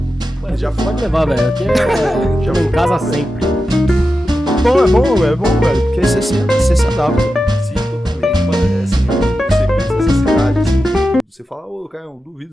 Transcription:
Already playing: F1
0.20 snare, hi-hat pedal
0.48 A1, brush sweep
0.77 A3 C4 D#4 F#4, snare, hi-hat pedal
0.97 snare
1.06 A#1, brush sweep
1.27 A#4
1.36 B1 D5, snare, hi-hat pedal
1.55 snare
1.66 F1 C5, brush sweep
1.86 A#4
1.95 A4, snare, hi-hat pedal
2.14 G#3 C4 D#4 G4
2.24 F1, brush sweep
2.53 G#1 G#4, snare, hi-hat pedal
2.72 A#4, kick
2.83 A#1 B4, brush sweep
3.01 G#3 B3 D4 F4
3.12 snare, hi-hat pedal
3.41 D#2 G3 A#3 D4 D#4 F4, brush sweep, snare
3.59 muted upright bass stroke
3.68 C2, snare, hi-hat pedal
3.73 D#4
3.88 F4, kick, crash
3.98 D2, brush sweep
4.28 D#2 D4, snare, hi-hat pedal
4.46 A3 C4 D4 E4 F#4, snare
4.57 D2, brush sweep, snare
4.67 snare
4.75 F#4, snare
4.86 C2, snare, hi-hat pedal
5.04 E4, snare
5.15 B1, brush sweep, snare
5.44 A1 A3 C4 D4 E4 F#4 A4, snare, hi-hat pedal
5.62 A#4, snare
5.73 C#2, brush sweep, snare
6.02 A#1 G#3 C4 C#4 D#4 F4 G#4, snare, hi-hat pedal
6.19 muted upright bass stroke, snare
6.30 G#1, brush sweep, snare
6.49 C5, snare, ride
6.60 C2, hi-hat pedal
6.79 A#4, snare
6.88 A#1, brush sweep, snare
7.07 G#3 A#3 C4 D4 F4
7.17 A#2 C5, snare, hi-hat pedal
7.36 D5
7.47 G#2, brush sweep, snare
7.75 A#2 A#4, snare, hi-hat pedal
8.05 D#2, brush sweep, snare
8.23 D5
8.33 F2, snare, hi-hat pedal
8.52 A#4, snare, ride
8.62 G2, brush sweep
8.92 C2, snare, hi-hat pedal
9.08 G#3 A#3 C4 C#4 F4, snare
9.20 A#1 A#4, brush sweep, snare
9.38 C#5, muted upright bass stroke
9.49 G1 D#5, snare, hi-hat pedal
9.69 C5
9.78 A1 C#5, brush sweep, snare
9.90 A4
9.99 E4
10.07 B1 C#4, snare, hi-hat pedal
10.25 G#3 A#3 C4 D#4 G4, muted upright bass stroke, snare
10.36 G#1 D4, brush sweep, snare
10.56 D#4
10.65 C2 E4, snare, hi-hat pedal
10.83 F4, muted upright bass stroke, snare
10.94 D2 G4, brush sweep, snare
11.14 C4

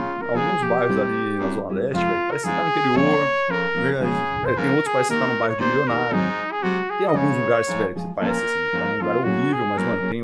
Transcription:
Already playing: C#3 F4
0.22 A#4
0.32 G#2 F3 A#3 F4
0.36 G#4
0.61 F3 A#3 F4 G4 G#4
0.85 C3 G3 E4
0.90 C4 G4
1.37 F#2 G3 C4
1.41 E4 G4
1.69 G3 C4 E4 G4
1.90 F2 C3 F3 G#3 C4 F4
2.32 A#4
2.43 G#2 F3 G#3 C4 F4 G#4
2.95 A#2 F3 C4 C#4 F4 C#5
3.48 F2 F3 C4 C#4 F4 A#4
3.74 F3 C4 C#4 F4
4.00 C#3 F3 G#3 C#4 F4
4.05 G#4
4.45 C5
4.53 G#2 F3 G#3
4.58 C#4 F4 A#4
4.86 G#4
5.06 D#3 D#4
5.10 A#3 G4 A#4
5.48 C#5
5.58 A#2 D#3 A#3 D#4 G4 C5
5.88 D#3 A#3 D#4 G4 A#4
6.09 G#2 D#3 F#3 G#3 C4 D#4 G#4
6.52 G#4
6.61 C3 F#3 G#3 C4 F#4
6.65 G#4
6.90 G#4
7.07 D#5
7.12 C#3 F3 G#3 F4 G#4
7.16 C#5
7.65 G#2 F3 G#3 F4 G#4
7.95 F3 G#3 F4 G#4
8.17 A#2 F3 A#3 A#4
8.22 C#4 F4
8.71 G#2 F3 A#3 C#4 F4
9.00 F3 A#3 C#4 F4
9.23 F#2 F#3 A#3 C#4 F#4 G#4
9.53 G#4
9.75 E2 F#3 A#3 C#4 G#4 A#4
10.00 F#3 A#3 C#4 G#4

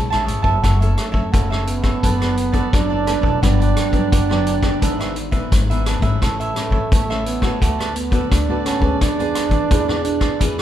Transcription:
Already playing: E3
0.10 A1 G#3 C#4 E4 C#5 E5 A5, cross-stick, closed hi-hat
0.26 G#1 G#4 C#5 E5 A5, closed hi-hat
0.42 F#1 C#5 E5 A5, kick
0.62 F#1 F#3 A3 C#4 E4 F#4 A4 C#5 E5, kick, cross-stick, closed hi-hat
0.80 C#4 E4 A4 C#5 E5, closed hi-hat
0.98 cross-stick, closed hi-hat
1.12 F#2 A4 C#5 E5, kick
1.32 F#1 C#3 C#4 E4 F#4 A4 C#5 E5, kick, closed hi-hat
1.50 A4 C#5 E5, cross-stick
1.67 B3, closed hi-hat
1.82 A4 C#5 E5, kick, cross-stick, closed hi-hat
2.02 F#1 F#3 B3 D4 A4 B4 D5, kick, closed hi-hat
2.20 A4 B4 D5, cross-stick, closed hi-hat
2.36 muted cavaquinho stroke, closed hi-hat
2.52 B3 D4 A4 B4 D5, kick, closed hi-hat
2.73 F#1 F#3 D4, kick, cross-stick, closed hi-hat
2.90 A4 B4 D5
3.06 B3 D4 A4 B4 D5, cross-stick, closed hi-hat
3.21 E1 A4 B4 D5, kick
3.42 G1 G2 F#3 B3 D4 F#4 G4 B4 D5, kick, cross-stick, closed hi-hat
3.60 G4 B4 D5, closed hi-hat
3.77 cross-stick, closed hi-hat
3.91 G2 F#3 B3 D4 G4 B4 D5, kick, closed hi-hat
4.11 F#1 D3 F#4 G4 B4 D5, kick, closed hi-hat
4.29 F#3 B3 D4 G4 B4 D5, cross-stick
4.47 closed hi-hat
4.62 E3 B3 D4 G4 B4 D5, kick, cross-stick, closed hi-hat
4.81 G#1 G#2 D4 G#4 B4 E5, kick, closed hi-hat
5.00 G#4 B4 E5, cross-stick, closed hi-hat
5.16 muted cavaquinho stroke, closed hi-hat
5.31 E3 B3 D4 G#4 B4 E5, kick, closed hi-hat
5.51 G#1 G#2, kick, cross-stick, closed hi-hat
5.70 E3 B3 D4 G#4 B4 E5, closed hi-hat
5.86 D4 G#4 B4 E5, cross-stick, closed hi-hat
6.00 G#1 E3 A3 C#4 B4 E5, kick, closed hi-hat
6.04 G#4
6.21 A1 A2 A3 E4 A4 C#5 E5, kick, cross-stick, closed hi-hat
6.40 A4 C#5 E5, closed hi-hat
6.55 E3 A3 C#4, cross-stick, closed hi-hat
6.70 A2 A4 C#5 E5, kick
6.91 A1 E3 E4 A4 C#5 E5, kick, closed hi-hat
7.10 E3 A3 C#4 A4 C#5 E5, cross-stick
7.26 B3, closed hi-hat
7.42 A3 B3 F#4 A4 C#5 E5, kick, cross-stick, closed hi-hat
7.61 D2 D3 A3 F#4 A4 B4 D5, kick, closed hi-hat
7.79 A4 B4 D5, cross-stick, closed hi-hat
7.95 B3, muted cavaquinho stroke, closed hi-hat
8.11 A3 B3 F#4 A4 B4 D5, kick, closed hi-hat
8.31 D2 A2 D4, kick, cross-stick, closed hi-hat
8.49 A3 B3 F#4 A4 B4 D5
8.65 C#4 F#4 A4 B4 D5, cross-stick, closed hi-hat
8.80 D2 B3 D4 G#4 B4 D5, kick
8.84 A4
9.01 E2 E3 D4 E4 G#4 B4 D5, kick, cross-stick, closed hi-hat
9.19 B3 D4 G#4 B4 D5, closed hi-hat
9.35 cross-stick, closed hi-hat
9.49 E3 B4 D5, kick, closed hi-hat
9.53 G#4
9.70 E2 B2 B3 D4 E4 G#4 B4 D5, kick, closed hi-hat
9.88 B3 D4 G#4 B4 D5, cross-stick
10.04 D4, closed hi-hat
10.20 G#4 B4 D5, kick, cross-stick, closed hi-hat
10.39 E2 E3 B3 D4 E4 G#4 B4 D5, kick, closed hi-hat

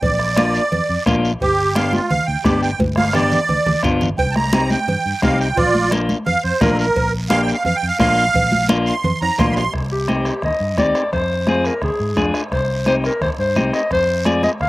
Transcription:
0.02 A#1 D5, bombo low, cowbell, high conga, low conga, long guiro
0.19 bombo rim
0.37 A#3 D4 F4, bombo rim, cowbell, high conga, short guiro
0.55 short guiro
0.72 F2, cowbell, high conga, low conga, long guiro
0.89 F2
1.06 A#1 A#3 D4 F4, bombo low, bombo rim, cowbell, high conga, low timbale, short guiro
1.25 short guiro
1.41 G1 G4, bombo low, cowbell, high conga, long guiro
1.75 B3 D4 G4 F5, bombo rim, cowbell, high conga, short guiro
1.93 F4, high conga, short guiro
2.09 D2 F5, cowbell, high conga, low conga, long guiro
2.26 D2 G5
2.44 G1 B3 D4 G4, bombo low, bombo rim, cowbell, high conga, short guiro
2.62 G5, short guiro
2.79 G1, bombo low, cowbell, high conga, long guiro
2.96 F5, bombo rim, high conga
3.13 B3 D4 G4 D5, bombo rim, cowbell, low conga, short guiro
3.31 low conga, short guiro
3.49 D2, cowbell, low conga, long guiro
3.66 D2, low conga
3.83 G1 B3 D4 F4, bombo low, bombo rim, cowbell, low timbale, short guiro
4.01 low conga, short guiro
4.18 C2 G5, bombo low, cowbell, high conga, long guiro
4.31 A5
4.36 A#5, bombo rim, high conga
4.53 C4 D#4 G4, bombo rim, cowbell, high conga, short guiro
4.70 G5, high conga, short guiro
4.88 G2, cowbell, high conga, low conga, long guiro
5.06 G2
5.22 C2 C4 D#4 G4 F5, bombo low, bombo rim, cowbell, high conga, short guiro
5.41 G5, short guiro
5.56 A#1 F4 D5, bombo low, cowbell, high conga, low conga, long guiro
5.75 high conga
5.91 A#3 D4 F4, bombo rim, cowbell, high conga, short guiro
6.09 high conga, short guiro
6.26 F2 F5, cowbell, high conga, low conga, long guiro
6.44 F2 C5
6.61 A#1 A#3 D4 F4 A#4, bombo low, bombo rim, cowbell, high conga, low conga, low timbale, short guiro
6.75 A4
6.79 A#4, short guiro
6.96 A#1, bombo low, cowbell, high conga, long guiro
7.29 A#3 D4 G4 F5, bombo rim, cowbell, high conga, short guiro
7.42 G5
7.48 short guiro
7.54 F5
7.65 F2 F5, cowbell, high conga, low conga, long guiro
7.76 G5
7.83 F2
7.88 F5
7.99 A#1 A#3 D4 F4 F5, bombo low, bombo rim, cowbell, high conga, low timbale, short guiro
8.17 short guiro
8.34 A#1, bombo low, cowbell, high conga, low conga, long guiro
8.52 high conga
8.69 A#3 D4 F4, bombo rim, cowbell, high conga, short guiro
8.86 C6, short guiro
9.04 F2, cowbell, high conga, low conga, long guiro
9.21 F2 A#5, high timbale
9.38 A#1 A#3 D4 F4 C6, bombo low, bombo rim, cowbell, high conga, low conga, low timbale, short guiro
9.52 B5
9.56 C6, low timbale, short guiro
9.73 C2, bombo low, bombo rim, long guiro
9.92 G4
10.08 C4 D#4 G4, bombo rim, high conga, short guiro
10.25 bombo rim, short guiro
10.42 D#2 D#5, bombo low, bombo rim, long guiro
10.60 G2
10.78 D#2 C4 D#4 G4 D5, bombo low, bombo rim, high conga, short guiro
10.95 bombo rim, short guiro
11.13 F2 C5, bombo low, bombo rim, long guiro
11.47 C4 F4 G#4 C5, bombo rim, high conga, short guiro
11.64 A#4, bombo rim, short guiro
11.82 D2 G#4, bombo low, bombo rim, long guiro
12.00 G#2
12.17 F2 D4 F4 G#4, bombo low, bombo rim, high conga, short guiro
12.34 bombo rim, short guiro
12.52 C2 C5, bombo low, bombo rim, long guiro
12.86 C4 D#4 G4 C5, bombo rim, high conga, short guiro
13.04 A#4, bombo rim, short guiro
13.21 D#2 C5, bombo low, bombo rim, long guiro
13.39 G2 C5
13.56 C2 C4 D#4 G4, bombo rim, high conga, short guiro
13.73 D#5, bombo rim, short guiro
13.91 F2 C5, bombo low, bombo rim, long guiro
14.25 C4 F4 G#4 D5, bombo rim, high conga, short guiro
14.43 D#5, bombo rim, high conga, short guiro
14.60 D2 F5, bombo low, bombo rim, long guiro

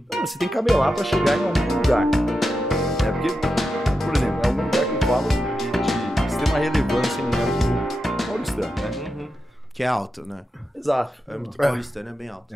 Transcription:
0.12 A#4
0.41 G4
0.68 G1 F4, muted clean electric guitar stroke, kick, closed hi-hat
0.83 F4 A#4 D5
0.97 F4 A#4 D5, closed hi-hat
1.12 G1 A#3 D4 F4 A4, muted clean electric guitar stroke
1.26 muted clean electric guitar stroke, snare, clap, closed hi-hat
1.40 muted clean electric guitar stroke
1.55 A#1 D#4 F4 A#4 D5, kick, closed hi-hat
1.69 A#3 D4 F4 A4 A#4 D5, closed hi-hat
1.84 D4, muted clean electric guitar stroke, kick, closed hi-hat
1.98 muted clean electric guitar stroke
2.13 A#1, kick, closed hi-hat
2.27 A#3 D4 F4 A4, muted clean electric guitar stroke
2.42 C4, snare, clap, closed hi-hat
2.56 muted clean electric guitar stroke
2.70 F1 A#3 C4 D#4 G4 A#4 C5, open hi-hat
2.85 muted clean electric guitar stroke
2.99 F1, kick, closed hi-hat
3.13 D#4 A#4 C5
3.28 D#4 A#4 C5, closed hi-hat
3.42 F1 A#3 C4 D#4 G4, muted clean electric guitar stroke, closed hi-hat
3.57 snare, clap, closed hi-hat
3.71 D#4 A#4 C5
3.86 G1, muted clean electric guitar stroke, kick, closed hi-hat
4.00 A#3 C4 D#4 G4, muted clean electric guitar stroke, closed hi-hat
4.14 F1 D#4 A#4 C5, kick, closed hi-hat
4.29 muted clean electric guitar stroke
4.43 C2, muted clean electric guitar stroke, kick, closed hi-hat
4.57 A#3 C4 D#4 A4 A#4 C5
4.72 C5, muted clean electric guitar stroke, snare, clap, closed hi-hat
4.87 D#4 A#4 C5
5.01 A#1 C4 D4 F4 G4 A4 C5, kick, open hi-hat
5.16 muted clean electric guitar stroke
5.30 G4, muted clean electric guitar stroke, kick, closed hi-hat
5.44 D4 G4 C5
5.58 D4 G4 C5, closed hi-hat
5.73 A#1 C4 D4 F4 G4, muted clean electric guitar stroke
5.87 muted clean electric guitar stroke, snare, clap, closed hi-hat
6.02 muted clean electric guitar stroke
6.16 A#1 D4 F4 G4 C5, kick, closed hi-hat
6.31 C4 D4 F4 G4 C5 D5
6.39 D4
6.45 D#4, muted clean electric guitar stroke, kick, closed hi-hat
6.60 muted clean electric guitar stroke
6.74 C2, kick, closed hi-hat
6.89 C4 D4 D#4 F4 G4, muted clean electric guitar stroke
7.04 A#4, snare, clap, closed hi-hat
7.18 muted clean electric guitar stroke
7.32 F1 D4 G4 C5, open hi-hat
7.46 C4 D4 F4 G4, muted clean electric guitar stroke
7.61 A#1, muted clean electric guitar stroke, kick, closed hi-hat
7.75 D4 G4 C5
7.90 D4 G4 C5, closed hi-hat
8.04 A#1 C4 D4 F4 A#4, muted clean electric guitar stroke, closed hi-hat
8.19 snare, clap, closed hi-hat
8.33 D4 G4 C5
8.47 A#1, muted clean electric guitar stroke, kick, closed hi-hat
8.62 C4 D4 F4 G4, muted clean electric guitar stroke, closed hi-hat
8.76 A#1 C4 D4 G4 C5, kick, snare
8.91 muted clean electric guitar stroke, snare
9.05 C2, muted clean electric guitar stroke, high tom
9.19 C4 D4 F4 G4 A4 C5, high tom
9.34 muted clean electric guitar stroke, mid tom
9.48 D4 G4 C5, mid tom
9.62 F1 D4 G4 C5, floor tom
9.77 C4 D4 F4 G4, muted clean electric guitar stroke, floor tom

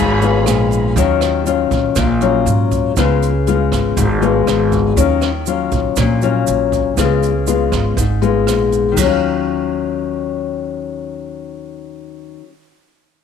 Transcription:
Already playing: G#1 G#2 G#3 B3 F4 G#4 C#5 F5 B5
0.21 G#3 B3 F4, closed hi-hat, shaker
0.46 A#1, cross-stick, closed hi-hat, shaker
0.71 closed hi-hat, shaker
0.96 D#2 D#3 F#3 C#4 F4, kick, closed hi-hat, shaker
1.21 cross-stick, closed hi-hat, shaker
1.46 F#3 C#4 F4, closed hi-hat, shaker
1.71 A#1, kick, closed hi-hat, shaker
1.96 A#1 A#2, kick, cross-stick, closed hi-hat, shaker
2.21 F#3 C#4 F4, closed hi-hat, shaker
2.46 G#2, closed hi-hat, shaker
2.72 kick, closed hi-hat, shaker
2.97 C#2 C#3 G#3 B3 F4, kick, cross-stick, closed hi-hat, shaker
3.22 closed hi-hat, shaker
3.47 G#3 B3 F4, closed hi-hat, shaker
3.72 G#1, kick, cross-stick, closed hi-hat, shaker
3.97 G#1 G#2, kick, closed hi-hat, shaker
4.21 G#3 B3 F4, closed hi-hat, shaker
4.47 G#1, cross-stick, closed hi-hat, shaker
4.72 kick, closed hi-hat, shaker
4.96 D#2 D#3 F#3 C#4 F4, kick, closed hi-hat, shaker
5.21 cross-stick, closed hi-hat, shaker
5.46 F#3 C#4 F4, closed hi-hat, shaker
5.72 A#1, kick, closed hi-hat, shaker
5.96 A#1 A#2, kick, cross-stick, closed hi-hat, shaker
6.22 F#3 C#4 F4, closed hi-hat, shaker
6.47 A#1, closed hi-hat, shaker
6.72 kick, closed hi-hat, shaker
6.97 C#2 C#3 G#3 B3 F4, kick, cross-stick, closed hi-hat, shaker
7.23 closed hi-hat, shaker
7.47 G#3 B3 F4, closed hi-hat, shaker
7.72 G#1, kick, cross-stick, closed hi-hat, shaker
7.97 G#1 G#2, kick, closed hi-hat, shaker
8.21 G#3 B3 F4, closed hi-hat, shaker
8.47 A#1, cross-stick, closed hi-hat, shaker
8.72 closed hi-hat, shaker
8.92 D#3
8.96 D#2 F#3, kick, crash, shaker
9.03 C#4
9.07 F4

